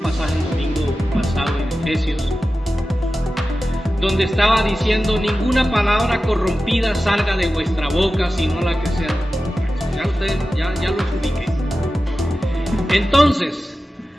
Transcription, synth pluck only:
\new Staff \with { instrumentName = "Synth pluck" } { \time 4/4 \key e \minor \tempo 4 = 126 e'16 b16 e''16 fis'16 b'16 e'16 e'16 g'16 b'16 e'16 e''16 fis'16 b'16 d'16 b'16 e'16 | e'16 b16 e''16 fis'16 b'16 e'16 e'16 g'16 b'16 e'16 e''16 fis'16 b'16 d'16 b'16 e'16 | e'16 b16 e''16 fis'16 b'16 e'16 e'16 g'16 b'16 e'16 e''16 fis'16 b'16 d'16 b'16 e'16 | e'16 b16 e''16 fis'16 b'16 e'16 e'16 g'16 b'16 e'16 e'16 b'16 g'16 g'16 e'16 e'16 |
e'16 b16 e''16 fis'16 b'16 e'16 e'16 fis'16 c''16 e'16 e''16 fis'16 c''16 d'16 c''16 e'16 | e'16 b16 e''16 fis'16 b'16 e'16 e'16 fis'16 c''16 e'16 e''16 fis'16 c''16 d'16 c''16 e'16 | e'16 b16 e''16 fis'16 b'16 e'16 e'16 fis'16 c''16 e'16 e''16 fis'16 c''16 d'16 c''16 e'16 | }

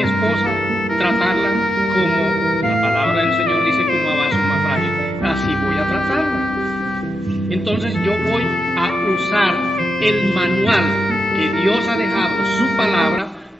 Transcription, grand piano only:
\new Staff \with { instrumentName = "Grand piano" } { \clef bass \time 3/4 \key f \major \tempo 4 = 69 g,16 e16 g16 bes16 e'16 bes16 e'16 bes16 g16 e16 g16 e16 | a,16 a16 f16 c'16 f'16 c'16 f'16 c'16 g,16 d16 f16 d'16 | c,16 g,16 e16 c'16 g'16 c'16 g'16 c'16 e16 g,16 e16 g,16 | f,16 c16 f16 c'16 f'16 c'16 f'16 c'16 f16 c16 f16 c16 |
g,16 g16 bes16 g16 e'16 bes16 e'16 bes16 g16 bes16 g16 bes16 | }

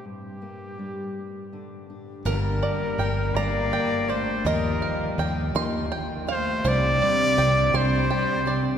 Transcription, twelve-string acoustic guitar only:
\new Staff \with { instrumentName = "Twelve-string acoustic guitar" } { \time 6/8 \key g \minor \tempo 4. = 55 r2. | <g, d g bes d' g'>4 <g bes d' g'>8 <g, d g bes d' g'>4 <g d' g'>8 | <ees f bes ees' g'>4 <f bes ees' g'>8 <ees f bes ees' g'>4 <ees' g'>8 | <c g c' d' g'>4 <g c' d' g'>8 <c g c' d' g'>4 <c' d' g'>8 | }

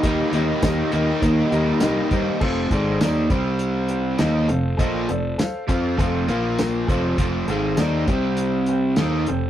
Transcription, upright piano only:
\new Staff \with { instrumentName = "Upright piano" } { \time 4/4 \key f \mixolydian \tempo 4 = 101 <g' bes' ees''>8 <g' bes' ees''>8 <g' bes' ees''>8 <g' bes' ees''>8 <g' bes' ees''>8 <g' bes' ees''>8 <g' bes' ees''>8 <g' bes' c''>8 | <a' c'' f''>8 <a' c'' d''>8 <a' c'' d''>8 <g' c'' g''>4 <g' c'' g''>8 <a' c'' f''>8 <a' c'' f''>8 | <a' c'' ees''>8 <a' c'' d''>8 <a' c'' f''>8 <a' c'' f''>8 <a' c'' f''>8 <f' bes' f''>4 <a' c'' f''>8~ | <a' c'' f''>8 <a' c'' f''>8 <a' c'' d''>8 <g' c'' g''>4 <g' c'' g''>8 <a' c'' f''>8 <a' c'' g''>8 | }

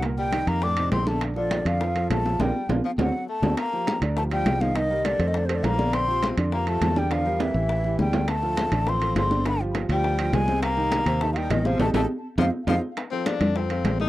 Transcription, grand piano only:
\new Staff \with { instrumentName = "Grand piano" } { \time 4/4 \key bes \major \tempo 4 = 204 <bes, bes bes'>4 <ees ees' g'>4 <a, a a'>8 <c c' ees'>4 <d d' d''>8~ | <d d' d''>8 <f f' a'>4 <d d' d''>8 <f f' a'>8 <f f' a'>4 <f f' a'>8 | <bes d' f'>8 r8 <bes d' f'>8 r8 <c' d' fis'>8 r4 <c' d' fis'>8 | \key g \minor r8 <f f' g'>4 <d d' d''>8 <f f' g'>8 <f f' g'>4 <ees ees' ees''>8 |
<ees ees' ees''>8 <g g' bes'>4 <a a' c''>4 <a a' c''>4 <d d' d''>8~ | <d d' d''>8 <f f' g'>4 <d d' d''>8 <f f' g'>8 <f f' g'>4 <d d' d''>8 | <d d' d''>8 <g g' bes'>4 <e e' g'>4 <e e' g'>4 <d d' d''>8~ | <d d' d''>8 <f f' a'>4 <d d' d''>8 <f f' a'>8 <f f' a'>4 <d d' d''>8 |
<d d' d''>8 <f f' g'>4 <f f' g'>4 <f f' g'>4 <c c' c''>8~ | <c c' c''>8 <ees ees' g'>4 <c c' c''>8 <ees ees' g'>8 <ees ees' g'>4 <c c' c''>8 | <ees' g' a'>8 <ees' g' a'>8 r4 <c' ees' f'>8 r8 <c' ees' f'>8 r8 | \key f \mixolydian r8 <f f' a'>4 <d d' d''>8 <f f' a'>8 <f f' a'>4 <g g' a'>8 | }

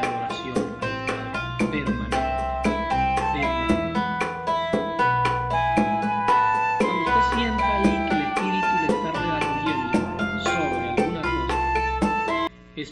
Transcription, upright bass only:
\new Staff \with { instrumentName = "Upright bass" } { \clef bass \time 4/4 \key d \dorian \tempo 4 = 115 d,4. a,,4 b,,8 c,4~ | c,4. c,4. e,4~ | e,4. b,,4. a,,4~ | a,,4. c,4. d,4~ |
d,4. a,,4 g,,8 f,,4~ | f,,4. c,4. e,4 | }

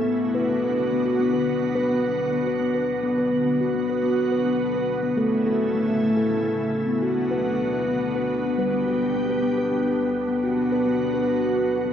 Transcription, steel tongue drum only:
\new Staff \with { instrumentName = "Steel tongue drum" } { \time 3/4 \key b \minor \tempo 4 = 106 << { b2. | b2. | r2. | a2. |
b2. | g2. | b2. | } \\ { r8 b'16 b16 b'8 b16 fis'16 b16 b'8 b16 | b'16 b16 b'8 b16 b'16 b16 b'8 b16 b'16 b16 | b16 fis'16 b16 b'16 b8 b'16 b8 b'8 b16 | a'16 a16 a'8 a16 a'16 a16 a'16 a16 a'16 a8 |
r16 fis'16 b16 b'16 b8 b'16 b8 b'8 b16 | b'16 b16 b'8 b16 b'16 b16 b'16 b16 b'16 b8 | r16 fis'16 b16 b'16 b8 b'16 b8 b'8 b16 | } >> }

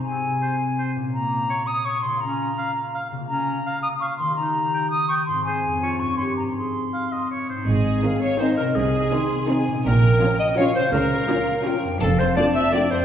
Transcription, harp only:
\new Staff \with { instrumentName = "Harp" } { \time 3/4 \key aes \major \tempo 4 = 166 <c c' ees' aes'>2. | <bes, des' f' des''>2. | <des bes f' f''>2. | <des bes f' f''>2. |
<ees bes g' ees''>2. | <aes, c' aes' ees''>4 <f, des' aes' des''>4 <g, des' ees' bes'>4 | <aes, c' ees' aes'>2. | <aes, c' ees' aes'>2. |
<c c' ees' aes'>2. | <bes, des' f' des''>2. | <des des' f' des''>2. | \key d \dorian <f, d' f' a'>2. | }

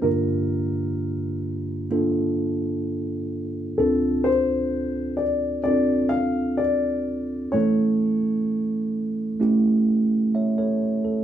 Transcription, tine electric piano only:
<<
  \new Staff \with { instrumentName = "Tine electric piano" } { \time 4/4 \key d \minor \tempo 4 = 64 << { r1 | r1 | r2. <cis'' e''>16 <a' cis''>8 a'16 | } \\ { <bes d' f' g'>2 <bes d' f' a'>2 | <c' d' f' a'>2 <c' d' f' a'>2 | <a cis' e' a'>2 <a cis' e' g'>2 | } >> }
  \new Staff \with { instrumentName = "Tine electric piano" } { \clef bass \time 4/4 \key d \minor <g, d>1 | <d, a,>1 | <a, e>1 | }
>>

